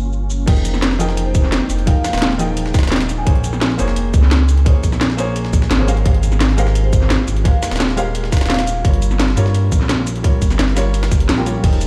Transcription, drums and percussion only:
0.13 shaker
0.30 shaker
0.47 kick, closed hi-hat, crash
0.56 closed hi-hat
0.65 closed hi-hat, shaker
0.74 snare, shaker
0.82 snare, closed hi-hat
0.91 snare
1.00 closed hi-hat, shaker
1.09 snare
1.17 closed hi-hat, shaker
1.35 kick, closed hi-hat, shaker
1.44 snare
1.52 snare, closed hi-hat
1.70 closed hi-hat, shaker
1.78 closed hi-hat
1.87 kick, closed hi-hat
2.04 snare, closed hi-hat, shaker
2.13 snare, closed hi-hat, shaker
2.18 snare, closed hi-hat
2.22 snare, closed hi-hat
2.31 snare
2.39 closed hi-hat, shaker
2.57 closed hi-hat, shaker
2.66 snare
2.74 kick, snare, closed hi-hat, shaker
2.79 snare, closed hi-hat
2.83 snare, closed hi-hat
2.87 snare, closed hi-hat
2.92 snare, closed hi-hat
2.96 snare, closed hi-hat
3.00 snare, closed hi-hat
3.09 closed hi-hat, shaker
3.27 kick, closed hi-hat
3.35 closed hi-hat
3.44 closed hi-hat, shaker
3.53 snare, shaker
3.61 snare, closed hi-hat
3.70 snare
3.79 closed hi-hat, shaker
3.88 snare
3.96 closed hi-hat, shaker
4.14 kick, closed hi-hat, shaker
4.23 snare
4.31 snare, closed hi-hat
4.49 closed hi-hat, shaker
4.57 closed hi-hat
4.66 kick, closed hi-hat
4.83 kick, closed hi-hat, shaker
4.92 snare, shaker
5.01 snare, closed hi-hat
5.10 snare
5.18 closed hi-hat, shaker
5.36 closed hi-hat, shaker
5.45 snare
5.53 kick, closed hi-hat, shaker
5.62 snare
5.71 snare, closed hi-hat
5.88 closed hi-hat, shaker
5.97 closed hi-hat
6.06 kick, closed hi-hat
6.14 closed hi-hat
6.23 closed hi-hat, shaker
6.32 snare, shaker
6.40 snare, closed hi-hat
6.49 snare
6.58 closed hi-hat, shaker
6.67 snare
6.75 closed hi-hat, shaker
6.93 kick, closed hi-hat, shaker
7.02 snare
7.10 snare, closed hi-hat
7.28 closed hi-hat, shaker
7.36 closed hi-hat
7.45 kick, closed hi-hat
7.63 snare, closed hi-hat, shaker
7.71 snare, closed hi-hat, shaker
7.76 snare, closed hi-hat
7.80 snare, closed hi-hat
7.89 snare
7.97 closed hi-hat, shaker
8.15 closed hi-hat, shaker
8.24 snare
8.32 kick, snare, closed hi-hat, shaker
8.37 snare, closed hi-hat
8.41 snare, closed hi-hat
8.46 snare, closed hi-hat
8.50 snare, closed hi-hat
8.54 snare, closed hi-hat
8.59 snare, closed hi-hat
8.67 closed hi-hat, shaker
8.85 kick, closed hi-hat
8.93 closed hi-hat
9.02 closed hi-hat, shaker
9.11 snare, shaker
9.19 snare, closed hi-hat
9.28 snare
9.37 closed hi-hat, shaker
9.46 snare
9.54 closed hi-hat, shaker
9.72 kick, closed hi-hat, shaker
9.81 snare
9.89 snare, closed hi-hat
10.07 closed hi-hat, shaker
10.16 closed hi-hat
10.24 kick, closed hi-hat
10.42 kick, closed hi-hat, shaker
10.50 snare, shaker
10.59 snare, closed hi-hat
10.68 snare
10.77 snare, closed hi-hat, shaker
10.94 closed hi-hat, shaker
11.03 snare, closed hi-hat
11.11 kick, snare, closed hi-hat, shaker
11.20 closed hi-hat
11.29 snare, closed hi-hat, shaker
11.38 snare
11.46 closed hi-hat, shaker
11.64 kick, closed hi-hat, crash
11.73 closed hi-hat
11.81 closed hi-hat, shaker

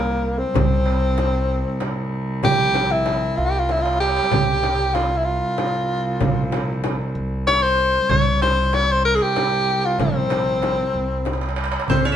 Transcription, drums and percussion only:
0.54 darbuka dum, frame drum
0.86 darbuka tek
1.18 darbuka tek, frame drum
1.33 darbuka ka
1.80 darbuka tek, frame drum
2.43 darbuka dum, frame drum
2.74 darbuka tek, frame drum
3.06 darbuka tek, frame drum
3.22 darbuka ka
3.69 darbuka tek, frame drum
3.77 darbuka ka
3.86 darbuka tek
3.93 darbuka ka
4.01 darbuka tek
4.09 darbuka ka
4.17 darbuka tek
4.24 darbuka ka
4.31 frame drum, darbuka dum
4.63 darbuka tek, frame drum
4.95 darbuka tek, frame drum
5.10 darbuka ka
5.58 darbuka tek, frame drum
6.20 darbuka dum, frame drum
6.52 darbuka tek, frame drum
6.84 darbuka tek, frame drum
7.47 darbuka tek, frame drum
8.10 darbuka dum, frame drum
8.41 darbuka tek, frame drum
8.73 darbuka tek, frame drum
8.90 darbuka ka
9.36 darbuka tek, frame drum
9.99 darbuka dum, frame drum
10.30 darbuka tek, frame drum
10.62 darbuka tek, frame drum
10.78 darbuka ka
11.25 darbuka tek, frame drum
11.33 darbuka ka
11.41 darbuka tek
11.49 darbuka ka
11.56 darbuka tek
11.64 darbuka ka
11.72 darbuka tek
11.80 darbuka ka
11.88 darbuka dum, frame drum

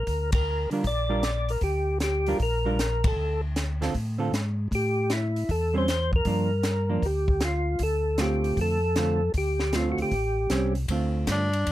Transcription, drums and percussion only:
0.07 kick, open hi-hat
0.32 kick, ride
0.71 open hi-hat
0.84 kick, open hi-hat
1.23 snare, closed hi-hat
1.49 open hi-hat
1.61 kick, open hi-hat
2.00 snare, closed hi-hat
2.26 open hi-hat
2.40 kick, open hi-hat
2.79 snare, closed hi-hat
3.04 kick, ride
3.56 snare, closed hi-hat
3.82 snare, open hi-hat
3.94 kick, open hi-hat
4.34 snare, closed hi-hat
4.72 kick, open hi-hat
5.10 snare, closed hi-hat
5.36 open hi-hat
5.49 kick, open hi-hat
5.88 snare, closed hi-hat
6.13 kick
6.25 kick, open hi-hat
6.63 snare, closed hi-hat
7.02 kick, open hi-hat
7.28 kick
7.40 snare, closed hi-hat
7.79 kick, open hi-hat
8.18 snare, closed hi-hat
8.44 open hi-hat
8.57 kick, open hi-hat
8.96 snare, closed hi-hat
9.34 kick, open hi-hat
9.60 snare
9.73 snare, closed hi-hat
9.98 open hi-hat
10.11 kick, open hi-hat
10.50 snare, closed hi-hat
10.75 open hi-hat
10.88 kick, ride
11.27 kick, snare, hi-hat pedal, ride
11.53 ride
11.66 kick, ride

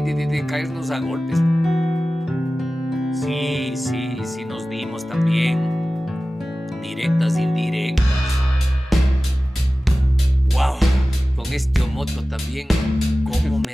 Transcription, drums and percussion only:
7.97 kick, crash
8.29 closed hi-hat
8.61 closed hi-hat
8.92 kick, snare, closed hi-hat
9.24 closed hi-hat
9.56 closed hi-hat
9.87 kick, closed hi-hat
10.19 closed hi-hat
10.51 closed hi-hat
10.82 kick, snare, closed hi-hat
11.13 closed hi-hat
11.45 closed hi-hat
11.76 kick, closed hi-hat
12.07 closed hi-hat
12.39 closed hi-hat
12.70 kick, snare, closed hi-hat
13.01 closed hi-hat
13.33 closed hi-hat

